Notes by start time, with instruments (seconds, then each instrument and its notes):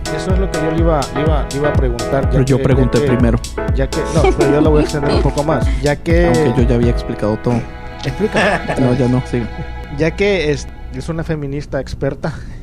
Already playing: string section E4 B4 E5 F#5 G#5
0.05 grand piano E3 E4 F#4 G#4 B4 D#5, open hi-hat
0.30 grand piano E3 E4 F#4 G#4 B4 D#5, kick
0.54 grand piano E3 E4 F#4 G#4 B4 D#5, open hi-hat
0.78 grand piano E3 E4 F#4 G#4 B4 D#5, kick
1.02 open hi-hat
1.16 grand piano E3 E4 F#4 G#4 B4 D#5
1.26 kick
1.51 open hi-hat
1.64 grand piano E3 E4 F#4 G#4 B4 D#5
1.75 kick
1.99 grand piano E3 E4 F#4 G#4 B4 D#5, open hi-hat
2.23 grand piano E3 E4 F#4 G#4 B4 D#5, kick
2.47 open hi-hat
2.72 grand piano A3 E4 G#4 A4 B4 C#5, string section A4, kick
2.93 string section B5, open hi-hat
2.98 string section E5 C#6
3.09 grand piano A3 E4 G#4 A4 B4 C#5
3.20 kick
3.44 open hi-hat
3.57 grand piano A3 E4 G#4 A4 B4 E5
3.68 kick
3.92 grand piano A3 E4 G#4 A4 B4 C#5, open hi-hat
4.17 grand piano B3 E4 G#4 A4 B4 C#5, kick
4.41 grand piano B3 E4 F#4 A4 B4 E5, string section B3, open hi-hat
4.62 grand piano B3 E4 F#4 A4 B4 E5, string section F#4, kick
4.77 string section C#5
4.89 open hi-hat
5.03 grand piano B3 E4 F#4 A4 B4 E5
5.13 kick
5.38 open hi-hat
5.51 grand piano B3 E4 F#4 A4 B4 E5
5.62 kick
5.86 open hi-hat
6.10 kick
6.24 grand piano B3 E4 F#4 A4 B4 F#5
6.34 open hi-hat
6.58 grand piano E4 F#4 G#4 B4 D#5, string section E4, kick
6.67 string section B4
6.74 string section F#5
6.80 grand piano E4 F#4 G#4 B4 D#5, string section G#5, kick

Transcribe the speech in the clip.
Eso es lo que yo le iba, le iba, le iba a preguntar. ya Pero yo que- ya pregunté que- primero, Ya que, no, pero yo lo voy a extender un poco más. Ya que. aunque yo ya había explicado todo. Explica. No, ya no, siga. Ya que es, es una feminista experta.